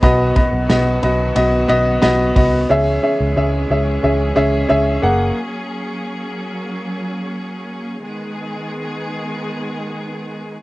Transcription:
<<
  \new Staff \with { instrumentName = "Grand piano" } { \time 4/4 \key gis \minor \tempo 4 = 90 <b fis' dis''>8 <b fis' dis''>8 <b fis' dis''>8 <b fis' dis''>8 <b fis' dis''>8 <b fis' dis''>8 <b fis' dis''>8 <b fis' dis''>8 | <cis' gis' e''>8 <cis' gis' e''>8 <cis' gis' e''>8 <cis' gis' e''>8 <cis' gis' e''>8 <cis' gis' e''>8 <cis' gis' e''>8 <ais gis' fis''>8 | r1 | r1 | }
  \new Staff \with { instrumentName = "Grand piano" } { \clef bass \time 4/4 \key gis \minor b,4. r2 r8 | cis4. r2 r8 | r1 | r1 | }
  \new Staff \with { instrumentName = "String section" } { \time 4/4 \key gis \minor << { <b fis'>1 | <cis' gis'>1~ | <cis' gis'>1 | <dis gis b gis'>1 | } \\ { <dis fis>1 | <e gis>2.~ <e gis>8 <fis ais>8~ | <fis ais>1 | r1 | } >> }
  \new Staff \with { instrumentName = "Picked electric bass" } { \clef bass \time 4/4 \key gis \minor b,,8 r16 b,,16 b,,8 b,,8 b,,8 b,,8 b,,8 bis,,8 | cis,8 r16 cis,16 cis,8 cis,8 cis,8 cis,8 cis,8 fis,,8 | r1 | r1 | }
  \new DrumStaff \with { instrumentName = "Drums" } \drummode { \time 4/4 <hhp bd cymr>8 <bd cymr>8 <cymr sn>8 cymr8 cymr8 cymr8 <cymr sn>8 <hho bd cymr>8 | r4 r4 r4 r4 | r4 r4 r4 r4 | r4 r4 r4 r4 | }
>>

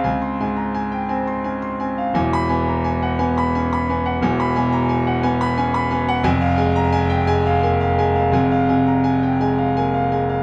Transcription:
<<
  \new Staff \with { instrumentName = "Grand piano" } { \time 6/8 \key f \minor \tempo 4. = 57 << { r2. | r16 b''8 r2 r16 | r2. | r8. bes''16 r2 |
r2. | } \\ { <f'' aes''>16 c'''16 aes''16 bes''16 aes''16 g''16 aes''16 c'''16 aes''16 c'''16 aes''16 f''16 | gis''8 gis''16 bes''16 gis''16 fis''16 gis''16 b''16 gis''16 b''16 gis''16 fis''16 | gis''16 b''16 gis''16 bes''16 gis''16 fis''16 gis''16 b''16 gis''16 b''16 gis''16 fis''16 | aes''16 f''16 aes''8 aes''16 g''16 aes''16 f''16 aes''16 f''16 aes''16 f''16 |
aes''16 f''16 aes''16 bes''16 aes''16 g''16 aes''16 f''16 aes''16 f''16 aes''16 f''16 | } >> }
  \new Staff \with { instrumentName = "Grand piano" } { \clef bass \time 6/8 \key f \minor <des, c'>8 aes,4 c'8 des'8 c'8 | <e,, e,>8 b4 b8 des'8 b8 | <e,, e,>8 b,4 b8 des'8 b8 | <f,, f,>8 aes4 aes8 bes8 aes8 |
<f,, f,>8 c4 aes8 bes8 aes8 | }
>>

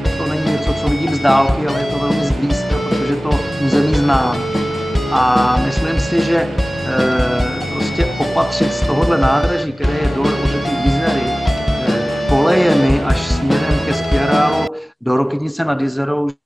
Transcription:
<<
  \new Staff \with { instrumentName = "Lead electric guitar" } { \time 4/4 \key fis \minor \tempo 4 = 147 cis''4 e''4 fis''8 fis''4 r8 | e''4. r8 d''8 a'4 r8 | cis''4. b'4 a'4. | gis'8 b'4 cis''2 r8 |
cis''4 e''4 fis''8 fis''4. | d''4. d''2 r8 | r4 cis''4 eis''2 | e''4 d''2~ d''8 r8 |
r4 cis''4 e''2 | }
  \new Staff \with { instrumentName = "Transistor combo organ" } { \time 4/4 \key fis \minor r1 | r1 | r1 | r1 |
r1 | r1 | <cis' eis' gis'>4 <cis' eis' gis'>4 <cis' eis' gis'>4 <cis' eis' gis'>4 | <d' fis' a'>4 <d' fis' gis'>4 <d' fis' a'>4 <d' fis' a'>4 |
<b e' gis'>4 <b e' gis'>4 <b e' gis'>4 <b e' gis'>4 | }
  \new Staff \with { instrumentName = "Clean electric guitar" } { \time 4/4 \key fis \minor <cis' a'>8 e'8 cis'8 a'8 cis'8 e'8 a'8 fis8 | <fis d'>8 b8 fis8 d'8 fis8 b8 d'8 b8 | <e cis'>8 a8 e8 cis'8 e8 a8 cis'8 a8 | <e cis'>8 gis8 e8 b16 cis'16 e8 gis8 cis'8 gis8 |
<e cis'>8 a8 e8 cis'8 e8 a8 cis'8 fis8 | <fis d'>8 a16 b16 fis8 d'8 fis8 b8 r4 | eis8 eis8 cis'8 eis8 cis'8 eis8 gis8 cis'8 | a8 a8 fis'8 a8 fis'8 a8 d'8 fis'8 |
e8 b8 fis'16 gis'16 b8 gis'8 b8 e'8 gis'8 | }
  \new Staff \with { instrumentName = "Overdriven electric guitar" } { \clef bass \time 4/4 \key fis \minor <fis, cis e a cis'>4. <cis e a cis'>4 <cis e a cis'>16 <e a cis'>16 <cis e a cis'>8 <b, fis b d'>8 | <b, fis b d'>4. <b, fis b d'>4 <b, fis b d'>16 <fis b d'>16 <b, fis b d'>8 <b, fis b d'>8 | <fis, cis e a cis'>4. <cis e a cis'>4 <cis e a cis'>16 <e a cis'>16 <cis e a cis'>8 <cis e a cis'>8 | <cis e gis cis'>4. <cis e gis cis'>4 <cis e gis cis'>16 <e gis cis'>16 <cis e gis cis'>8 <cis e gis cis'>8 |
<fis, cis e a cis'>4. <cis e a cis'>4 <cis e a cis'>16 <e a cis'>16 <cis e a cis'>8 <b, fis b d'>8 | <b, fis b d'>4. <b, fis b d'>4 <b, fis b d'>16 <fis b d'>16 r4 | <cis eis gis cis'>8. <eis gis cis'>8. <cis eis gis cis'>4 <cis eis gis cis'>8 <cis eis gis cis'>8. <eis gis cis'>16 | <d fis a d'>8. <fis a d'>8. <d fis a d'>4 <d fis a d'>8 <d fis a d'>8. <fis a d'>16 |
<e gis b e'>8. <gis b e'>8. <e gis b e'>4 <e gis b e'>8 <e gis b e'>8. <b e'>16 | }
  \new Staff \with { instrumentName = "Picked electric bass" } { \clef bass \time 4/4 \key fis \minor fis,,8 fis,,8 fis,,8 fis,,8 fis,,8 fis,,8 fis,,8 b,,8~ | b,,8 b,,8 b,,8 b,,8 b,,8 b,,8 b,,8 b,,8 | fis,,8 fis,,8 fis,,8 fis,,8 fis,,8 fis,,8 fis,,8 fis,,8 | cis,8 cis,8 cis,8 cis,8 cis,8 cis,8 cis,8 cis,8 |
fis,,8 fis,,8 fis,,8 fis,,8 fis,,8 fis,,8 fis,,8 b,,8~ | b,,8 b,,8 b,,8 b,,8 b,,8 b,,8 r4 | cis,8 cis,8 cis,8 cis,8 cis,8 cis,8 cis,8 cis,8 | d,8 d,8 d,8 d,8 d,8 d,8 d,8 d,8 |
e,8 e,8 e,8 e,8 e,8 e,8 e,8 e,8 | }
  \new DrumStaff \with { instrumentName = "Drums" } \drummode { \time 4/4 <hh bd>8 hh8 <hh sn>8 <hh bd>8 <hh bd>8 hh8 <hh sn>8 <hh bd>8 | hh8 hh8 <hh sn>8 <hh bd>8 <hh bd>8 <hh bd>8 <hh sn>8 hh8 | <hh bd>8 hh8 <hh sn>8 <hh bd>8 <hh bd>8 hh8 <hh sn>8 hh8 | <hh bd>8 hh8 <hh sn>8 <hh bd>8 <hh bd>8 <hh bd>8 <hh sn>8 hh8 |
<hh bd>8 hh8 <hh sn>8 <hh bd>8 <hh bd>8 hh8 <hh sn>8 <hh bd>8 | hh8 hh8 <hh sn>8 <hh bd>8 <hh bd>8 <hh bd>8 <cymc bd>4 | <cymc bd>8 <hh bd>8 <hh sn>8 <hh bd>8 hh8 <hh bd>8 <hh sn>8 hh8 | <hh bd>8 <hh bd>8 <hh sn>8 hh8 <hh bd>8 hh8 <hh sn>8 <hh bd>8 |
<hh bd>8 <hh bd>8 <hh sn>8 <hh bd>8 hh8 <hh bd>8 <hh sn>8 hh8 | }
>>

